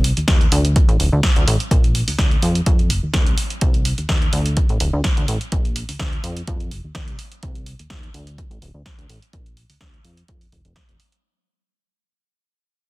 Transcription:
Already playing: analog synth bass C2
0.04 open hi-hat
0.17 analog synth bass D#2, closed hi-hat
0.28 analog synth bass D#2, kick, snare, closed hi-hat
0.41 closed hi-hat
0.52 analog synth bass D2, open hi-hat
0.65 closed hi-hat
0.76 kick, closed hi-hat
0.88 analog synth bass A1, closed hi-hat
1.00 analog synth bass D1, open hi-hat
1.12 analog synth bass D2
1.23 kick, snare, closed hi-hat
1.36 analog synth bass D2, closed hi-hat
1.47 analog synth bass A1, open hi-hat
1.60 closed hi-hat
1.71 analog synth bass A#1, kick, closed hi-hat
1.84 closed hi-hat
1.95 open hi-hat
2.08 analog synth bass D2, open hi-hat
2.19 analog synth bass D2, kick, snare, closed hi-hat
2.31 closed hi-hat
2.42 analog synth bass F2, open hi-hat
2.55 closed hi-hat
2.66 analog synth bass F2, kick, closed hi-hat
2.79 closed hi-hat
2.90 analog synth bass F1, open hi-hat
3.03 analog synth bass D#2
3.14 analog synth bass D#2, kick, snare, closed hi-hat
3.27 analog synth bass C2, closed hi-hat
3.38 open hi-hat
3.50 closed hi-hat
3.61 analog synth bass C2, kick, closed hi-hat
3.74 closed hi-hat
3.85 open hi-hat
3.98 analog synth bass D#2, closed hi-hat
4.09 analog synth bass D#2, kick, snare, closed hi-hat
4.22 closed hi-hat
4.33 analog synth bass D2, open hi-hat
4.46 closed hi-hat
4.57 kick, closed hi-hat
4.69 analog synth bass A1, closed hi-hat
4.80 analog synth bass D1, open hi-hat
4.93 analog synth bass D2
5.04 kick, snare, closed hi-hat
5.17 analog synth bass D2, closed hi-hat
5.28 analog synth bass A1, open hi-hat
5.41 closed hi-hat
5.52 analog synth bass A#1, kick, closed hi-hat
5.65 closed hi-hat
5.76 open hi-hat
5.89 analog synth bass D2, open hi-hat
5.99 analog synth bass D2, kick, snare, closed hi-hat
6.13 closed hi-hat
6.24 analog synth bass F2, open hi-hat
6.37 closed hi-hat
6.47 analog synth bass F2, kick, closed hi-hat
6.60 closed hi-hat
6.71 analog synth bass F1, open hi-hat
6.84 analog synth bass D#2
6.95 analog synth bass D#2, kick, snare, closed hi-hat
7.08 analog synth bass C2, closed hi-hat
7.19 open hi-hat
7.32 closed hi-hat
7.43 analog synth bass C2, kick, closed hi-hat
7.55 closed hi-hat
7.66 open hi-hat
7.79 analog synth bass D#2, closed hi-hat
7.90 analog synth bass D#2, kick, snare, closed hi-hat
8.03 closed hi-hat
8.14 analog synth bass D2, open hi-hat
8.27 closed hi-hat
8.38 kick, closed hi-hat
8.51 analog synth bass A1, closed hi-hat
8.62 analog synth bass D1, open hi-hat
8.74 analog synth bass D2
8.86 kick, snare, closed hi-hat
8.98 analog synth bass D2, closed hi-hat
9.09 analog synth bass A1, open hi-hat
9.22 closed hi-hat
9.33 analog synth bass A#1, kick, closed hi-hat
9.46 closed hi-hat
9.57 open hi-hat
9.69 analog synth bass D2, open hi-hat
9.81 analog synth bass D2, kick, snare, closed hi-hat
9.94 closed hi-hat
10.05 analog synth bass F2, open hi-hat
10.17 closed hi-hat
10.28 analog synth bass F2, kick, closed hi-hat
10.41 open hi-hat
10.52 analog synth bass F1, kick, open hi-hat
10.65 analog synth bass F1, closed hi-hat
10.76 kick, snare, closed hi-hat
10.89 analog synth bass F1, closed hi-hat
11.00 open hi-hat
11.12 closed hi-hat

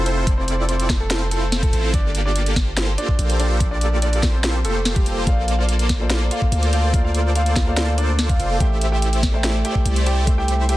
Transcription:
Already playing: 808-style bass F1
0.06 grand piano C4 C5, supersaw synth C4 E4 F4 A4 C5, closed hi-hat
0.27 supersaw synth C4 E4 F4 A4 D5, kick, closed hi-hat
0.38 grand piano C4 C5
0.48 closed hi-hat
0.69 grand piano C4 C5, closed hi-hat
0.80 closed hi-hat
0.89 supersaw synth C4 E4 F4 A4 C5, kick, snare, closed hi-hat
1.00 grand piano A3 A4
1.10 snare, closed hi-hat
1.31 grand piano A3 A4, closed hi-hat
1.52 snare, closed hi-hat
1.63 grand piano A3 A4, kick, closed hi-hat
1.73 808-style bass A1, supersaw synth C4 E4 F4 A4 C5, closed hi-hat
1.94 808-style bass G1, supersaw synth A#3 F4 G4 A4 D5, grand piano D4 D5, kick, closed hi-hat
2.15 closed hi-hat
2.25 grand piano D4 D5
2.36 closed hi-hat
2.46 closed hi-hat
2.56 supersaw synth A#3 F4 G4 A4 C5, kick, snare, closed hi-hat
2.77 snare, closed hi-hat
2.98 grand piano D4 D5, closed hi-hat
3.09 kick
3.19 808-style bass A#1, closed hi-hat
3.30 closed hi-hat
3.40 supersaw synth A#3 F4 G4 A4 C5, grand piano D4 D5, closed hi-hat
3.60 supersaw synth A#3 F4 G4 A4 D5, kick, closed hi-hat
3.71 grand piano D4 D5
3.81 closed hi-hat
4.02 grand piano D4 D5, closed hi-hat
4.13 closed hi-hat
4.23 supersaw synth A#3 F4 G4 A4 C5, kick, snare, closed hi-hat
4.34 grand piano C4 C5
4.44 snare, closed hi-hat
4.64 808-style bass F1, grand piano A3 A4, closed hi-hat
4.85 snare, closed hi-hat
4.96 grand piano G3 G4, kick, closed hi-hat
5.06 supersaw synth A#3 F4 G4 A4 C5, closed hi-hat
5.25 808-style bass A#1, felt piano A#3 F4 A4 C5, supersaw synth A#3 F4 A4 C5 D5, grand piano F4 F5, kick, closed hi-hat
5.29 felt piano D5
5.48 closed hi-hat
5.59 grand piano F4 F5
5.69 closed hi-hat
5.79 closed hi-hat
5.89 supersaw synth A#3 F4 A4 C5 D5, kick, snare, closed hi-hat
5.98 felt piano A#3 F4 A4 C5 D5
6.10 snare, closed hi-hat
6.31 grand piano F4 F5, closed hi-hat
6.42 kick
6.52 808-style bass D2, closed hi-hat
6.63 closed hi-hat
6.73 supersaw synth A#3 F4 A4 C5 D5, grand piano F4 F5, closed hi-hat
6.92 felt piano A#3 F4 A4 C5 D5, supersaw synth A#3 F4 A4 C5 D5, kick, closed hi-hat
7.05 grand piano F4 F5
7.15 closed hi-hat
7.35 grand piano F4 F5, closed hi-hat
7.46 closed hi-hat
7.56 supersaw synth A#3 F4 A4 C5 D5, kick, snare, closed hi-hat
7.65 felt piano A#3 F4 A4 C5, grand piano F4 F5
7.69 felt piano D5
7.77 snare, closed hi-hat
7.98 grand piano D4 D5, closed hi-hat
8.19 snare, closed hi-hat
8.29 grand piano F4 F5, kick, closed hi-hat
8.40 808-style bass F1, supersaw synth A#3 F4 A4 C5 D5, closed hi-hat
8.59 808-style bass A1, felt piano A3 A4 C5 E5 G5, supersaw synth A3 E4 G4 C5 E5, grand piano G4 G5, kick, closed hi-hat
8.81 closed hi-hat
8.92 grand piano G4 G5
9.02 closed hi-hat
9.13 closed hi-hat
9.23 supersaw synth A3 E4 G4 C5 D5, kick, snare, closed hi-hat
9.32 felt piano A3 A4 C5 E5
9.36 felt piano G5
9.44 snare, closed hi-hat
9.65 grand piano G4 G5, closed hi-hat
9.75 kick
9.85 808-style bass C2, closed hi-hat
9.96 closed hi-hat
10.06 supersaw synth A3 E4 G4 C5 D5, grand piano G4 G5, closed hi-hat
10.25 felt piano A3 A4 C5 E5, supersaw synth A3 E4 G4 C5 E5, kick, closed hi-hat
10.29 felt piano G5
10.38 grand piano G4 G5
10.48 closed hi-hat
10.69 grand piano G4 G5, closed hi-hat

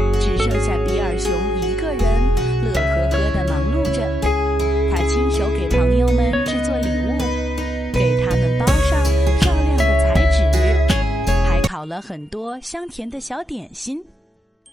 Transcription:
Already playing: upright bass F#1, twelve-string acoustic guitar F#3 C#4 G#4, electric slide guitar G#4
0.14 twelve-string acoustic guitar F#4
0.36 upright bass G#1, electric slide guitar A4
0.51 twelve-string acoustic guitar C#4, electric slide guitar G#4
0.88 twelve-string acoustic guitar F#4
1.25 twelve-string acoustic guitar G#4
1.62 twelve-string acoustic guitar F#4
1.99 upright bass E1, twelve-string acoustic guitar G#4
2.37 upright bass B1, twelve-string acoustic guitar F#4
2.75 upright bass C#2, twelve-string acoustic guitar C#3, electric slide guitar E5
3.11 twelve-string acoustic guitar E4, electric slide guitar C#5
3.34 upright bass C#2
3.48 twelve-string acoustic guitar C#4
3.85 upright bass C#2, twelve-string acoustic guitar E4
4.22 upright bass C#2, twelve-string acoustic guitar G#4, electric slide guitar G#4
4.59 twelve-string acoustic guitar E4
4.96 twelve-string acoustic guitar G#4
5.00 electric slide guitar G#4
5.34 twelve-string acoustic guitar E4
5.71 upright bass B1, twelve-string acoustic guitar B2, electric slide guitar B4
6.08 twelve-string acoustic guitar D#4
6.31 upright bass C#2, electric slide guitar C#5
6.46 twelve-string acoustic guitar B3, electric slide guitar D#5
6.83 twelve-string acoustic guitar D#4
7.20 twelve-string acoustic guitar B4
7.58 twelve-string acoustic guitar D#4
7.93 upright bass B1, twelve-string acoustic guitar B4, electric slide guitar B4
8.30 upright bass B1, twelve-string acoustic guitar D#4
8.67 upright bass C#2, twelve-string acoustic guitar C#3 G#4, steel-string acoustic guitar C#5, electric slide guitar C#5, kick, crash
9.05 twelve-string acoustic guitar E4, tambourine
9.27 steel-string acoustic guitar G#4
9.41 upright bass C#2, twelve-string acoustic guitar G#4, kick, clap
9.78 twelve-string acoustic guitar C#4, electric slide guitar E5, tambourine
10.15 upright bass C#2, twelve-string acoustic guitar E4, electric slide guitar E5, kick
10.53 steel-string acoustic guitar F#4, twelve-string acoustic guitar G#4, tambourine
10.89 upright bass G#1, twelve-string acoustic guitar E4, steel-string acoustic guitar G#4, electric slide guitar C#5, kick, clap
11.27 upright bass E1, twelve-string acoustic guitar G#4, electric slide guitar C#5, tambourine
11.64 upright bass F#1, twelve-string acoustic guitar F#3, steel-string acoustic guitar C#5, kick

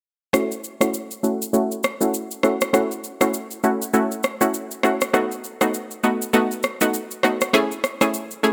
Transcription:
0.33 synth pluck A3 C#4 E4 F#4, cross-stick, shaker
0.51 shaker
0.64 shaker
0.81 synth pluck A3 C#4 E4 F#4, cross-stick, shaker
0.94 shaker
1.11 shaker
1.23 synth pluck A3 C#4 E4 F#4, shaker
1.42 shaker
1.53 synth pluck A3 C#4 E4 F#4, shaker
1.72 shaker
1.83 cross-stick, shaker
2.01 synth pluck A3 C#4 E4 F#4, shaker
2.14 shaker
2.31 shaker
2.43 synth pluck A3 C#4 E4 F#4, cross-stick, shaker
2.61 cross-stick, shaker
2.73 synth pluck A3 C#4 E4 F#4, cross-stick, shaker
2.91 shaker
3.04 shaker
3.21 synth pluck A3 C#4 E4 F#4, cross-stick, shaker
3.34 shaker
3.51 shaker
3.63 synth pluck A3 C#4 E4 F#4, shaker
3.82 shaker
3.93 synth pluck A3 C#4 E4 F#4, shaker
4.11 shaker
4.23 cross-stick, shaker
4.41 synth pluck A3 C#4 E4 F#4, shaker
4.54 shaker
4.71 shaker
4.83 synth pluck A3 C#4 E4 F#4, cross-stick, shaker
5.01 cross-stick, shaker
5.13 synth pluck A3 B3 D#4 F#4, cross-stick, shaker
5.32 shaker
5.44 shaker
5.61 synth pluck A3 B3 D#4 F#4, cross-stick, shaker
5.74 shaker
5.91 shaker
6.04 synth pluck A3 B3 D#4 F#4, shaker
6.22 shaker
6.33 synth pluck A3 B3 D#4 F#4, shaker
6.51 shaker
6.63 cross-stick, shaker
6.81 synth pluck A3 B3 D#4 F#4, shaker
6.94 shaker
7.11 shaker
7.23 synth pluck A3 B3 D#4 F#4, cross-stick, shaker
7.41 cross-stick, shaker
7.53 synth pluck A3 C#4 E4 G#4, cross-stick, shaker
7.71 shaker
7.84 cross-stick, shaker
8.01 synth pluck A3 C#4 E4 G#4, cross-stick, shaker
8.14 shaker
8.31 shaker
8.43 synth pluck A3 C#4 E4 G#4, shaker

